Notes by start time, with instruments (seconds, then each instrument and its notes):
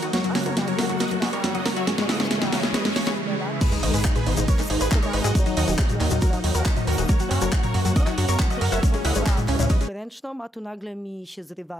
Already playing: riser
0.02 analog synth bass D#2, supersaw synth D#4, synth arpeggio sound F#4, closed hi-hat
0.13 synth arpeggio sound F#3, supersaw synth A#4 C#5, snare, closed hi-hat
0.24 synth arpeggio sound F#3, supersaw synth F#4, closed hi-hat
0.35 analog synth bass F#2, synth arpeggio sound C#4, supersaw synth F#4, snare, open hi-hat
0.46 analog synth bass F#1, synth arpeggio sound F#3, supersaw synth A#4 C#5, closed hi-hat
0.57 synth arpeggio sound F#3, supersaw synth F#4, snare, closed hi-hat
0.68 synth arpeggio sound F#3, supersaw synth A#4 C#5, closed hi-hat
0.79 analog synth bass F#2, synth arpeggio sound A#3, supersaw synth F#4, snare, open hi-hat
0.89 analog synth bass F#2, synth arpeggio sound F#3, supersaw synth F#4, closed hi-hat
1.00 supersaw synth F#4 D#5, synth arpeggio sound A#4, snare, closed hi-hat
1.11 synth arpeggio sound F#3, supersaw synth F#4, closed hi-hat
1.22 analog synth bass F#2, synth arpeggio sound F#4, supersaw synth F#4, snare, open hi-hat
1.33 analog synth bass F#2, synth arpeggio sound A#4, supersaw synth A#4 C#5, closed hi-hat
1.44 synth arpeggio sound F#3, supersaw synth F#4, snare, closed hi-hat
1.55 synth arpeggio sound F#3, supersaw synth F#4 D#5, closed hi-hat
1.66 analog synth bass F#2, supersaw synth F#4, synth arpeggio sound A#4, snare, open hi-hat
1.76 analog synth bass F#2, synth arpeggio sound F#4, supersaw synth C#5 E5, closed hi-hat
1.87 synth arpeggio sound G#3, supersaw synth C#4, snare, closed hi-hat
1.98 synth arpeggio sound G#3, supersaw synth C#4, snare, closed hi-hat
2.09 analog synth bass C#2, synth arpeggio sound E4, supersaw synth D#5 F#5, snare, open hi-hat
2.20 analog synth bass G#1, synth arpeggio sound G#3, supersaw synth C#4, snare, closed hi-hat
2.31 synth arpeggio sound G#3, supersaw synth C#4, snare, closed hi-hat
2.42 synth arpeggio sound G#3, snare, closed hi-hat
2.52 analog synth bass C#2, synth arpeggio sound C#4, supersaw synth C#4, snare, open hi-hat
2.63 analog synth bass C#2, synth arpeggio sound G#3, supersaw synth C#4, snare, closed hi-hat
2.74 supersaw synth B4 D#5, synth arpeggio sound C#5, snare, closed hi-hat, swell
2.85 synth arpeggio sound G#3, supersaw synth C#4, snare, closed hi-hat
2.96 analog synth bass C#2, supersaw synth C#4, synth arpeggio sound C#5, snare, open hi-hat
3.07 analog synth bass C#2, supersaw synth G#4 B4, synth arpeggio sound C#5, snare, closed hi-hat
3.61 synth arpeggio sound G#3, supersaw synth G#4 B4, synth pluck B4, kick, closed hi-hat, crash, impact, shaker
3.72 synth arpeggio sound G#3, supersaw synth D#4, synth pluck D#4, closed hi-hat, shaker
3.83 analog synth bass G#1, supersaw synth D#4, synth pluck D#4, synth arpeggio sound D#4, open hi-hat
3.94 analog synth bass G#2, synth arpeggio sound G#3, supersaw synth G#4 B4, synth pluck B4, closed hi-hat, shaker
4.05 synth arpeggio sound G#3, synth pluck D#4, supersaw synth D#4, kick, clap, closed hi-hat
4.16 synth arpeggio sound G#3, supersaw synth G#4 B4, synth pluck B4, closed hi-hat, mid tom, shaker
4.26 analog synth bass G#1, synth arpeggio sound B3, synth pluck D#4, supersaw synth D#4, open hi-hat
4.37 analog synth bass G#1, synth arpeggio sound G#3, supersaw synth D#4, synth pluck D#4, closed hi-hat, shaker
4.48 supersaw synth A#4 C#5, synth arpeggio sound B4, synth pluck C#5, kick, closed hi-hat, shaker
4.59 synth arpeggio sound G#3, supersaw synth D#4, synth pluck D#4, clap, closed hi-hat, shaker
4.70 analog synth bass G#1, synth pluck D#4, supersaw synth D#4, synth arpeggio sound G#4, open hi-hat
4.80 analog synth bass G#1, supersaw synth G#4 B4, synth pluck B4, synth arpeggio sound B4, closed hi-hat, shaker
4.92 synth arpeggio sound G#3, supersaw synth D#4, synth pluck D#4, kick, clap, closed hi-hat, shaker
5.02 synth arpeggio sound G#3, supersaw synth A#4 C#5, synth pluck C#5, closed hi-hat, shaker
5.13 analog synth bass G#1, synth pluck D#4, supersaw synth D#4, synth arpeggio sound B4, open hi-hat
5.24 analog synth bass G#2, supersaw synth F#4 D#5, synth arpeggio sound G#4, synth pluck D#5, closed hi-hat, shaker
5.35 synth arpeggio sound F#3, synth pluck D#4, supersaw synth D#4, kick, closed hi-hat, shaker
5.46 synth arpeggio sound F#3, synth pluck D#4, supersaw synth D#4, closed hi-hat, shaker
5.57 analog synth bass D#2, synth arpeggio sound D#4, supersaw synth F#4 D#5, synth pluck D#5, open hi-hat
5.68 analog synth bass D#1, synth arpeggio sound F#3, synth pluck D#4, supersaw synth D#4, closed hi-hat, shaker
5.79 synth arpeggio sound F#3, supersaw synth D#4, kick, clap, closed hi-hat
5.89 synth arpeggio sound F#3, closed hi-hat, mid tom, shaker
6.00 analog synth bass D#2, synth arpeggio sound A#3, synth pluck D#4, supersaw synth D#4, clap, open hi-hat
6.10 analog synth bass D#2, synth arpeggio sound F#3, synth pluck D#4, supersaw synth D#4, closed hi-hat, mid tom, shaker
6.21 supersaw synth F#4 A#4, synth pluck A#4, synth arpeggio sound A#4, kick, closed hi-hat, shaker
6.33 synth arpeggio sound F#3, synth pluck D#4, supersaw synth D#4, closed hi-hat, shaker
6.44 analog synth bass D#2, synth pluck D#4, supersaw synth D#4, synth arpeggio sound F#4, open hi-hat
6.55 analog synth bass D#2, supersaw synth F#4 A#4, synth pluck A#4, synth arpeggio sound A#4, closed hi-hat, shaker
6.65 synth arpeggio sound F#3, synth pluck D#4, supersaw synth D#4, kick, clap, closed hi-hat, shaker
6.76 synth arpeggio sound F#3, synth pluck D#4, supersaw synth D#4, closed hi-hat, mid tom, shaker
6.87 analog synth bass D#2, supersaw synth F#4 A#4, synth pluck A#4, synth arpeggio sound A#4, open hi-hat
6.98 analog synth bass D#1, synth pluck D#4, supersaw synth D#4, synth arpeggio sound F#4, closed hi-hat, shaker
7.09 synth arpeggio sound F#3, supersaw synth A#4 C#5, synth pluck C#5, kick, closed hi-hat, shaker
7.19 synth arpeggio sound F#3, synth pluck F#4, supersaw synth F#4, closed hi-hat, shaker
7.31 analog synth bass F#2, synth arpeggio sound C#4, supersaw synth F#4, synth pluck F#4, open hi-hat
7.41 analog synth bass F#1, synth arpeggio sound F#3, supersaw synth A#4 C#5, synth pluck C#5, closed hi-hat, shaker
7.52 synth arpeggio sound F#3, synth pluck F#4, supersaw synth F#4, kick, clap, closed hi-hat, shaker
7.63 synth arpeggio sound F#3, supersaw synth A#4 C#5, synth pluck C#5, closed hi-hat, mid tom, shaker
7.74 analog synth bass F#2, synth arpeggio sound A#3, synth pluck F#4, supersaw synth F#4, open hi-hat
7.85 analog synth bass F#2, synth arpeggio sound F#3, synth pluck F#4, supersaw synth F#4, closed hi-hat, shaker
7.96 supersaw synth F#4 D#5, synth arpeggio sound A#4, synth pluck D#5, kick, closed hi-hat, shaker
8.07 synth arpeggio sound F#3, synth pluck F#4, supersaw synth F#4, clap, closed hi-hat, shaker
8.18 analog synth bass F#2, supersaw synth F#4, synth pluck F#4, synth arpeggio sound F#4, open hi-hat
8.28 analog synth bass F#2, supersaw synth A#4 C#5, synth arpeggio sound A#4, synth pluck C#5, closed hi-hat, shaker
8.39 synth arpeggio sound F#3, synth pluck F#4, supersaw synth F#4, kick, clap, closed hi-hat, shaker
8.50 synth arpeggio sound F#3, supersaw synth F#4 D#5, synth pluck D#5, closed hi-hat, shaker
8.61 analog synth bass F#2, supersaw synth F#4, synth pluck F#4, synth arpeggio sound A#4, open hi-hat
8.72 analog synth bass F#1, synth arpeggio sound F#4, supersaw synth C#5 E5, synth pluck E5, closed hi-hat, shaker
8.83 synth arpeggio sound G#3, synth pluck C#4, supersaw synth C#4, kick, closed hi-hat, shaker
8.94 synth arpeggio sound G#3, synth pluck C#4, supersaw synth C#4, closed hi-hat, shaker
9.05 analog synth bass C#2, synth arpeggio sound E4, supersaw synth D#5 F#5, synth pluck F#5, open hi-hat
9.15 analog synth bass G#1, synth arpeggio sound G#3, synth pluck C#4, supersaw synth C#4, closed hi-hat, shaker
9.26 synth arpeggio sound G#3, synth pluck C#4, supersaw synth C#4, kick, clap, closed hi-hat, shaker
9.37 synth arpeggio sound G#3, closed hi-hat, mid tom, shaker
9.48 analog synth bass C#2, synth pluck C#4, synth arpeggio sound C#4, supersaw synth C#4, clap, open hi-hat
9.59 analog synth bass C#2, synth arpeggio sound G#3, synth pluck C#4, supersaw synth C#4, closed hi-hat, mid tom, shaker
9.69 supersaw synth B4 D#5, synth arpeggio sound C#5, synth pluck D#5, kick, closed hi-hat, shaker
9.81 synth arpeggio sound G#3, synth pluck C#4, supersaw synth C#4, closed hi-hat, shaker